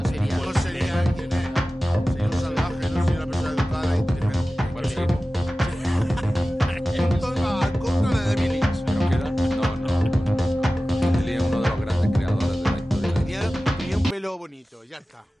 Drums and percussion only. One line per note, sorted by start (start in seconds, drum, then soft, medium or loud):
0.05 kick loud
0.05 cross-stick medium
0.05 closed hi-hat medium
0.18 closed hi-hat soft
0.30 open hi-hat loud
0.43 cross-stick medium
0.43 open hi-hat medium
0.56 kick loud
0.56 clap loud
0.56 closed hi-hat medium
0.69 closed hi-hat soft
0.81 cross-stick medium
0.81 open hi-hat loud
0.94 closed hi-hat soft
1.06 kick loud
1.06 closed hi-hat medium
1.19 cross-stick medium
1.19 closed hi-hat soft
1.31 open hi-hat loud
1.44 clap soft
1.44 closed hi-hat soft
1.56 kick loud
1.56 cross-stick medium
1.56 clap loud
1.56 closed hi-hat medium
1.69 closed hi-hat soft
1.82 open hi-hat loud
1.95 cross-stick medium
1.95 closed hi-hat soft
2.07 kick loud
2.07 closed hi-hat medium
2.20 closed hi-hat soft
2.32 cross-stick medium
2.32 open hi-hat loud
2.45 closed hi-hat soft
2.57 kick loud
2.57 clap loud
2.57 closed hi-hat medium
2.70 cross-stick medium
2.70 closed hi-hat soft
2.82 open hi-hat loud
2.95 closed hi-hat soft
3.08 kick loud
3.08 cross-stick medium
3.08 closed hi-hat medium
3.21 closed hi-hat soft
3.33 open hi-hat loud
3.46 cross-stick medium
3.46 closed hi-hat soft
3.58 kick loud
3.58 clap loud
3.58 closed hi-hat medium
3.71 kick medium
3.71 closed hi-hat soft
3.83 cross-stick medium
3.83 open hi-hat loud
3.96 closed hi-hat soft
4.09 kick loud
4.09 closed hi-hat medium
4.22 cross-stick medium
4.22 closed hi-hat soft
4.34 open hi-hat loud
4.47 open hi-hat medium
4.59 kick loud
4.59 cross-stick medium
4.59 clap loud
4.59 closed hi-hat medium
4.72 closed hi-hat soft
4.84 kick medium
4.84 open hi-hat loud
4.97 cross-stick medium
5.09 kick loud
5.09 closed hi-hat medium
5.22 closed hi-hat soft
5.35 cross-stick medium
5.35 open hi-hat loud
5.48 clap soft
5.48 closed hi-hat soft
5.60 kick loud
5.60 clap loud
5.60 closed hi-hat medium
5.73 cross-stick medium
5.73 closed hi-hat soft
5.85 open hi-hat loud
5.98 closed hi-hat soft
6.10 kick loud
6.10 closed hi-hat medium
6.23 cross-stick medium
6.23 closed hi-hat soft
6.35 open hi-hat loud
6.48 closed hi-hat soft
6.61 kick loud
6.61 cross-stick medium
6.61 clap loud
6.61 closed hi-hat medium
6.74 closed hi-hat soft
6.86 open hi-hat loud
6.99 cross-stick medium
6.99 snare soft
6.99 closed hi-hat soft
7.11 kick loud
7.11 closed hi-hat medium
7.24 closed hi-hat soft
7.36 cross-stick medium
7.36 open hi-hat loud
7.49 closed hi-hat soft
7.49 low conga medium
7.61 kick loud
7.61 clap loud
7.61 closed hi-hat medium
7.74 kick medium
7.74 cross-stick medium
7.74 closed hi-hat soft
7.87 open hi-hat loud
8.00 closed hi-hat soft
8.00 low conga medium
8.12 kick loud
8.12 cross-stick medium
8.12 closed hi-hat medium
8.25 closed hi-hat soft
8.37 snare soft
8.37 open hi-hat loud
8.50 cross-stick medium
8.50 open hi-hat medium
8.62 kick loud
8.62 clap loud
8.62 closed hi-hat medium
8.62 low conga medium
8.75 closed hi-hat soft
8.87 cross-stick medium
8.87 open hi-hat loud
8.87 low conga medium
9.01 snare soft
9.01 closed hi-hat soft
9.13 kick loud
9.13 closed hi-hat medium
9.26 cross-stick medium
9.26 closed hi-hat soft
9.38 open hi-hat loud
9.51 snare soft
9.51 clap soft
9.51 closed hi-hat soft
9.63 kick loud
9.63 cross-stick medium
9.63 clap loud
9.63 closed hi-hat medium
9.76 closed hi-hat soft
9.88 open hi-hat loud
10.01 cross-stick medium
10.01 closed hi-hat soft
10.13 kick loud
10.13 closed hi-hat medium
10.26 closed hi-hat soft
10.39 cross-stick medium
10.39 open hi-hat loud
10.52 closed hi-hat soft
10.64 kick loud
10.64 clap loud
10.64 closed hi-hat medium
10.77 cross-stick medium
10.77 closed hi-hat soft
10.89 open hi-hat loud
11.02 snare soft
11.02 closed hi-hat soft
11.14 kick loud
11.14 cross-stick medium
11.14 closed hi-hat medium
11.27 closed hi-hat soft
11.40 open hi-hat loud
11.53 cross-stick medium
11.53 closed hi-hat soft
11.53 low conga medium
11.65 kick loud
11.65 clap loud
11.65 closed hi-hat medium
11.78 kick medium
11.78 closed hi-hat soft
11.90 cross-stick medium
11.90 open hi-hat medium
12.03 closed hi-hat soft
12.03 low conga loud
12.15 kick loud
12.15 closed hi-hat medium
12.28 cross-stick medium
12.28 closed hi-hat soft
12.40 snare soft
12.40 open hi-hat loud
12.53 open hi-hat medium
12.66 kick loud
12.66 cross-stick medium
12.66 clap loud
12.66 closed hi-hat medium
12.66 low conga medium
12.79 closed hi-hat soft
12.91 kick medium
12.91 open hi-hat loud
12.91 low conga loud
13.04 cross-stick medium
13.04 snare soft
13.04 closed hi-hat soft
13.16 kick loud
13.16 closed hi-hat medium
13.29 closed hi-hat soft
13.41 cross-stick medium
13.41 open hi-hat loud
13.54 snare soft
13.54 clap soft
13.54 closed hi-hat soft
13.66 kick loud
13.66 snare medium
13.66 clap loud
13.66 closed hi-hat medium
13.79 snare medium
13.79 closed hi-hat soft
13.92 open hi-hat loud
14.05 snare medium
14.05 closed hi-hat soft